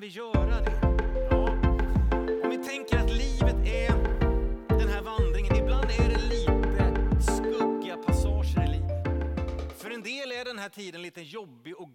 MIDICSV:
0, 0, Header, 1, 5, 480
1, 0, Start_track
1, 0, Key_signature, -1, "minor"
1, 0, Tempo, 645161
1, 255, Time_signature, 4, 2, 24, 8
1, 8833, End_track
2, 0, Start_track
2, 0, Title_t, "Marimba"
2, 0, Program_c, 0, 12
2, 254, Note_on_c, 0, 74, 93
2, 441, Note_off_c, 0, 74, 0
2, 617, Note_on_c, 0, 72, 62
2, 709, Note_off_c, 0, 72, 0
2, 856, Note_on_c, 0, 72, 75
2, 949, Note_off_c, 0, 72, 0
2, 976, Note_on_c, 0, 72, 73
2, 1069, Note_off_c, 0, 72, 0
2, 1695, Note_on_c, 0, 69, 82
2, 2033, Note_off_c, 0, 69, 0
2, 2175, Note_on_c, 0, 70, 103
2, 2361, Note_off_c, 0, 70, 0
2, 2536, Note_on_c, 0, 74, 76
2, 2629, Note_off_c, 0, 74, 0
2, 2775, Note_on_c, 0, 72, 71
2, 2868, Note_off_c, 0, 72, 0
2, 2895, Note_on_c, 0, 70, 74
2, 2988, Note_off_c, 0, 70, 0
2, 3135, Note_on_c, 0, 70, 79
2, 3228, Note_off_c, 0, 70, 0
2, 3494, Note_on_c, 0, 69, 87
2, 3587, Note_off_c, 0, 69, 0
2, 3854, Note_on_c, 0, 70, 78
2, 3948, Note_off_c, 0, 70, 0
2, 4095, Note_on_c, 0, 72, 107
2, 4282, Note_off_c, 0, 72, 0
2, 4455, Note_on_c, 0, 70, 77
2, 4548, Note_off_c, 0, 70, 0
2, 4693, Note_on_c, 0, 70, 87
2, 4787, Note_off_c, 0, 70, 0
2, 4815, Note_on_c, 0, 70, 69
2, 4908, Note_off_c, 0, 70, 0
2, 5535, Note_on_c, 0, 69, 79
2, 5873, Note_off_c, 0, 69, 0
2, 6015, Note_on_c, 0, 72, 94
2, 6201, Note_off_c, 0, 72, 0
2, 6375, Note_on_c, 0, 77, 78
2, 6468, Note_off_c, 0, 77, 0
2, 6615, Note_on_c, 0, 74, 75
2, 6708, Note_off_c, 0, 74, 0
2, 6734, Note_on_c, 0, 72, 74
2, 6828, Note_off_c, 0, 72, 0
2, 6974, Note_on_c, 0, 72, 90
2, 7068, Note_off_c, 0, 72, 0
2, 7333, Note_on_c, 0, 74, 69
2, 7427, Note_off_c, 0, 74, 0
2, 8833, End_track
3, 0, Start_track
3, 0, Title_t, "Synth pluck"
3, 0, Program_c, 1, 84
3, 253, Note_on_c, 1, 60, 89
3, 255, Note_on_c, 1, 65, 79
3, 256, Note_on_c, 1, 69, 83
3, 258, Note_on_c, 1, 72, 96
3, 415, Note_off_c, 1, 60, 0
3, 416, Note_off_c, 1, 65, 0
3, 417, Note_off_c, 1, 69, 0
3, 417, Note_off_c, 1, 72, 0
3, 613, Note_on_c, 1, 60, 72
3, 615, Note_on_c, 1, 65, 66
3, 616, Note_on_c, 1, 69, 68
3, 617, Note_on_c, 1, 72, 80
3, 945, Note_off_c, 1, 60, 0
3, 946, Note_off_c, 1, 65, 0
3, 947, Note_off_c, 1, 69, 0
3, 947, Note_off_c, 1, 72, 0
3, 973, Note_on_c, 1, 60, 75
3, 975, Note_on_c, 1, 65, 70
3, 976, Note_on_c, 1, 69, 73
3, 978, Note_on_c, 1, 72, 87
3, 1195, Note_off_c, 1, 60, 0
3, 1196, Note_off_c, 1, 65, 0
3, 1196, Note_off_c, 1, 69, 0
3, 1197, Note_off_c, 1, 72, 0
3, 1213, Note_on_c, 1, 60, 97
3, 1215, Note_on_c, 1, 65, 85
3, 1216, Note_on_c, 1, 69, 86
3, 1218, Note_on_c, 1, 72, 104
3, 1545, Note_off_c, 1, 60, 0
3, 1546, Note_off_c, 1, 65, 0
3, 1547, Note_off_c, 1, 69, 0
3, 1548, Note_off_c, 1, 72, 0
3, 1574, Note_on_c, 1, 60, 79
3, 1575, Note_on_c, 1, 65, 72
3, 1577, Note_on_c, 1, 69, 73
3, 1578, Note_on_c, 1, 72, 87
3, 1735, Note_off_c, 1, 60, 0
3, 1736, Note_off_c, 1, 65, 0
3, 1737, Note_off_c, 1, 69, 0
3, 1738, Note_off_c, 1, 72, 0
3, 1813, Note_on_c, 1, 60, 68
3, 1814, Note_on_c, 1, 65, 66
3, 1816, Note_on_c, 1, 69, 66
3, 1817, Note_on_c, 1, 72, 78
3, 1975, Note_off_c, 1, 60, 0
3, 1975, Note_off_c, 1, 65, 0
3, 1976, Note_off_c, 1, 69, 0
3, 1977, Note_off_c, 1, 72, 0
3, 2173, Note_on_c, 1, 58, 89
3, 2175, Note_on_c, 1, 64, 86
3, 2176, Note_on_c, 1, 67, 82
3, 2178, Note_on_c, 1, 70, 100
3, 2335, Note_off_c, 1, 58, 0
3, 2336, Note_off_c, 1, 64, 0
3, 2337, Note_off_c, 1, 67, 0
3, 2337, Note_off_c, 1, 70, 0
3, 2533, Note_on_c, 1, 58, 74
3, 2535, Note_on_c, 1, 64, 69
3, 2536, Note_on_c, 1, 67, 65
3, 2538, Note_on_c, 1, 70, 82
3, 2865, Note_off_c, 1, 58, 0
3, 2866, Note_off_c, 1, 64, 0
3, 2867, Note_off_c, 1, 67, 0
3, 2868, Note_off_c, 1, 70, 0
3, 2893, Note_on_c, 1, 58, 77
3, 2895, Note_on_c, 1, 64, 71
3, 2896, Note_on_c, 1, 67, 70
3, 2898, Note_on_c, 1, 70, 86
3, 3115, Note_off_c, 1, 58, 0
3, 3116, Note_off_c, 1, 64, 0
3, 3116, Note_off_c, 1, 67, 0
3, 3117, Note_off_c, 1, 70, 0
3, 3132, Note_on_c, 1, 58, 97
3, 3133, Note_on_c, 1, 64, 84
3, 3136, Note_on_c, 1, 67, 92
3, 3137, Note_on_c, 1, 70, 103
3, 3465, Note_off_c, 1, 58, 0
3, 3465, Note_off_c, 1, 64, 0
3, 3466, Note_off_c, 1, 67, 0
3, 3467, Note_off_c, 1, 70, 0
3, 3492, Note_on_c, 1, 58, 74
3, 3494, Note_on_c, 1, 64, 73
3, 3495, Note_on_c, 1, 67, 70
3, 3497, Note_on_c, 1, 70, 86
3, 3655, Note_off_c, 1, 58, 0
3, 3655, Note_off_c, 1, 64, 0
3, 3656, Note_off_c, 1, 67, 0
3, 3657, Note_off_c, 1, 70, 0
3, 4093, Note_on_c, 1, 58, 92
3, 4095, Note_on_c, 1, 62, 84
3, 4096, Note_on_c, 1, 67, 82
3, 4098, Note_on_c, 1, 69, 96
3, 4255, Note_off_c, 1, 58, 0
3, 4256, Note_off_c, 1, 62, 0
3, 4257, Note_off_c, 1, 67, 0
3, 4257, Note_off_c, 1, 69, 0
3, 4454, Note_on_c, 1, 58, 75
3, 4455, Note_on_c, 1, 62, 68
3, 4457, Note_on_c, 1, 67, 68
3, 4458, Note_on_c, 1, 69, 82
3, 4786, Note_off_c, 1, 58, 0
3, 4786, Note_off_c, 1, 62, 0
3, 4787, Note_off_c, 1, 67, 0
3, 4788, Note_off_c, 1, 69, 0
3, 4814, Note_on_c, 1, 58, 80
3, 4815, Note_on_c, 1, 62, 73
3, 4817, Note_on_c, 1, 67, 73
3, 4818, Note_on_c, 1, 69, 87
3, 5035, Note_off_c, 1, 58, 0
3, 5036, Note_off_c, 1, 62, 0
3, 5037, Note_off_c, 1, 67, 0
3, 5037, Note_off_c, 1, 69, 0
3, 5054, Note_on_c, 1, 58, 97
3, 5055, Note_on_c, 1, 62, 89
3, 5057, Note_on_c, 1, 67, 89
3, 5059, Note_on_c, 1, 69, 102
3, 5385, Note_off_c, 1, 58, 0
3, 5386, Note_off_c, 1, 62, 0
3, 5387, Note_off_c, 1, 67, 0
3, 5388, Note_off_c, 1, 69, 0
3, 5413, Note_on_c, 1, 58, 82
3, 5415, Note_on_c, 1, 62, 71
3, 5416, Note_on_c, 1, 67, 70
3, 5418, Note_on_c, 1, 69, 85
3, 5575, Note_off_c, 1, 58, 0
3, 5576, Note_off_c, 1, 62, 0
3, 5576, Note_off_c, 1, 67, 0
3, 5577, Note_off_c, 1, 69, 0
3, 5653, Note_on_c, 1, 58, 73
3, 5655, Note_on_c, 1, 62, 65
3, 5656, Note_on_c, 1, 67, 66
3, 5658, Note_on_c, 1, 69, 81
3, 5815, Note_off_c, 1, 58, 0
3, 5816, Note_off_c, 1, 62, 0
3, 5816, Note_off_c, 1, 67, 0
3, 5817, Note_off_c, 1, 69, 0
3, 6012, Note_on_c, 1, 60, 91
3, 6014, Note_on_c, 1, 62, 84
3, 6015, Note_on_c, 1, 65, 83
3, 6017, Note_on_c, 1, 69, 99
3, 6175, Note_off_c, 1, 60, 0
3, 6175, Note_off_c, 1, 62, 0
3, 6176, Note_off_c, 1, 65, 0
3, 6177, Note_off_c, 1, 69, 0
3, 6372, Note_on_c, 1, 60, 76
3, 6373, Note_on_c, 1, 62, 69
3, 6375, Note_on_c, 1, 65, 69
3, 6376, Note_on_c, 1, 69, 82
3, 6705, Note_off_c, 1, 60, 0
3, 6705, Note_off_c, 1, 62, 0
3, 6706, Note_off_c, 1, 65, 0
3, 6707, Note_off_c, 1, 69, 0
3, 6732, Note_on_c, 1, 60, 78
3, 6734, Note_on_c, 1, 62, 75
3, 6735, Note_on_c, 1, 65, 73
3, 6737, Note_on_c, 1, 69, 84
3, 6954, Note_off_c, 1, 60, 0
3, 6955, Note_off_c, 1, 62, 0
3, 6956, Note_off_c, 1, 65, 0
3, 6956, Note_off_c, 1, 69, 0
3, 6972, Note_on_c, 1, 60, 96
3, 6974, Note_on_c, 1, 62, 90
3, 6975, Note_on_c, 1, 65, 88
3, 6976, Note_on_c, 1, 69, 109
3, 7305, Note_off_c, 1, 60, 0
3, 7305, Note_off_c, 1, 62, 0
3, 7306, Note_off_c, 1, 65, 0
3, 7307, Note_off_c, 1, 69, 0
3, 7332, Note_on_c, 1, 60, 78
3, 7333, Note_on_c, 1, 62, 72
3, 7335, Note_on_c, 1, 65, 71
3, 7336, Note_on_c, 1, 69, 87
3, 7494, Note_off_c, 1, 60, 0
3, 7495, Note_off_c, 1, 62, 0
3, 7496, Note_off_c, 1, 65, 0
3, 7497, Note_off_c, 1, 69, 0
3, 8833, End_track
4, 0, Start_track
4, 0, Title_t, "808-style bass"
4, 0, Program_c, 2, 38
4, 255, Note_on_c, 2, 29, 108
4, 585, Note_off_c, 2, 29, 0
4, 615, Note_on_c, 2, 28, 84
4, 945, Note_off_c, 2, 28, 0
4, 976, Note_on_c, 2, 29, 86
4, 1195, Note_off_c, 2, 29, 0
4, 1213, Note_on_c, 2, 29, 107
4, 1434, Note_off_c, 2, 29, 0
4, 2175, Note_on_c, 2, 28, 111
4, 2505, Note_off_c, 2, 28, 0
4, 2536, Note_on_c, 2, 31, 86
4, 2865, Note_off_c, 2, 31, 0
4, 2895, Note_on_c, 2, 28, 91
4, 3114, Note_off_c, 2, 28, 0
4, 3134, Note_on_c, 2, 28, 104
4, 3354, Note_off_c, 2, 28, 0
4, 3855, Note_on_c, 2, 29, 94
4, 4075, Note_off_c, 2, 29, 0
4, 4095, Note_on_c, 2, 31, 109
4, 4425, Note_off_c, 2, 31, 0
4, 4455, Note_on_c, 2, 29, 89
4, 4785, Note_off_c, 2, 29, 0
4, 4816, Note_on_c, 2, 31, 83
4, 5035, Note_off_c, 2, 31, 0
4, 5053, Note_on_c, 2, 31, 98
4, 5273, Note_off_c, 2, 31, 0
4, 6014, Note_on_c, 2, 38, 114
4, 6345, Note_off_c, 2, 38, 0
4, 6375, Note_on_c, 2, 41, 89
4, 6705, Note_off_c, 2, 41, 0
4, 6736, Note_on_c, 2, 38, 92
4, 6955, Note_off_c, 2, 38, 0
4, 6972, Note_on_c, 2, 38, 99
4, 7193, Note_off_c, 2, 38, 0
4, 7696, Note_on_c, 2, 36, 86
4, 7915, Note_off_c, 2, 36, 0
4, 8833, End_track
5, 0, Start_track
5, 0, Title_t, "Drums"
5, 255, Note_on_c, 9, 36, 113
5, 329, Note_off_c, 9, 36, 0
5, 495, Note_on_c, 9, 37, 98
5, 569, Note_off_c, 9, 37, 0
5, 615, Note_on_c, 9, 36, 87
5, 690, Note_off_c, 9, 36, 0
5, 734, Note_on_c, 9, 37, 96
5, 809, Note_off_c, 9, 37, 0
5, 1094, Note_on_c, 9, 37, 84
5, 1169, Note_off_c, 9, 37, 0
5, 1213, Note_on_c, 9, 36, 84
5, 1288, Note_off_c, 9, 36, 0
5, 1334, Note_on_c, 9, 37, 92
5, 1408, Note_off_c, 9, 37, 0
5, 1454, Note_on_c, 9, 36, 91
5, 1529, Note_off_c, 9, 36, 0
5, 1574, Note_on_c, 9, 37, 93
5, 1649, Note_off_c, 9, 37, 0
5, 2175, Note_on_c, 9, 36, 106
5, 2249, Note_off_c, 9, 36, 0
5, 2535, Note_on_c, 9, 36, 92
5, 2609, Note_off_c, 9, 36, 0
5, 2895, Note_on_c, 9, 36, 94
5, 2895, Note_on_c, 9, 37, 101
5, 2969, Note_off_c, 9, 36, 0
5, 2970, Note_off_c, 9, 37, 0
5, 3015, Note_on_c, 9, 37, 86
5, 3089, Note_off_c, 9, 37, 0
5, 3133, Note_on_c, 9, 36, 88
5, 3208, Note_off_c, 9, 36, 0
5, 3494, Note_on_c, 9, 36, 90
5, 3568, Note_off_c, 9, 36, 0
5, 4095, Note_on_c, 9, 36, 110
5, 4169, Note_off_c, 9, 36, 0
5, 4335, Note_on_c, 9, 37, 100
5, 4409, Note_off_c, 9, 37, 0
5, 4455, Note_on_c, 9, 36, 87
5, 4530, Note_off_c, 9, 36, 0
5, 4575, Note_on_c, 9, 37, 91
5, 4649, Note_off_c, 9, 37, 0
5, 4935, Note_on_c, 9, 37, 89
5, 5010, Note_off_c, 9, 37, 0
5, 5053, Note_on_c, 9, 36, 86
5, 5128, Note_off_c, 9, 36, 0
5, 5174, Note_on_c, 9, 37, 87
5, 5248, Note_off_c, 9, 37, 0
5, 5294, Note_on_c, 9, 36, 93
5, 5369, Note_off_c, 9, 36, 0
5, 5414, Note_on_c, 9, 37, 96
5, 5489, Note_off_c, 9, 37, 0
5, 6015, Note_on_c, 9, 36, 107
5, 6089, Note_off_c, 9, 36, 0
5, 6375, Note_on_c, 9, 36, 91
5, 6449, Note_off_c, 9, 36, 0
5, 6735, Note_on_c, 9, 37, 99
5, 6810, Note_off_c, 9, 37, 0
5, 6855, Note_on_c, 9, 37, 82
5, 6929, Note_off_c, 9, 37, 0
5, 6973, Note_on_c, 9, 36, 89
5, 6975, Note_on_c, 9, 38, 54
5, 7047, Note_off_c, 9, 36, 0
5, 7049, Note_off_c, 9, 38, 0
5, 7054, Note_on_c, 9, 38, 51
5, 7129, Note_off_c, 9, 38, 0
5, 7134, Note_on_c, 9, 38, 60
5, 7208, Note_off_c, 9, 38, 0
5, 7214, Note_on_c, 9, 38, 58
5, 7289, Note_off_c, 9, 38, 0
5, 7294, Note_on_c, 9, 38, 73
5, 7369, Note_off_c, 9, 38, 0
5, 7374, Note_on_c, 9, 38, 64
5, 7448, Note_off_c, 9, 38, 0
5, 7454, Note_on_c, 9, 38, 80
5, 7528, Note_off_c, 9, 38, 0
5, 7534, Note_on_c, 9, 38, 72
5, 7608, Note_off_c, 9, 38, 0
5, 7614, Note_on_c, 9, 38, 92
5, 7688, Note_off_c, 9, 38, 0
5, 7694, Note_on_c, 9, 38, 85
5, 7768, Note_off_c, 9, 38, 0
5, 7774, Note_on_c, 9, 38, 102
5, 7849, Note_off_c, 9, 38, 0
5, 7855, Note_on_c, 9, 38, 84
5, 7929, Note_off_c, 9, 38, 0
5, 8833, End_track
0, 0, End_of_file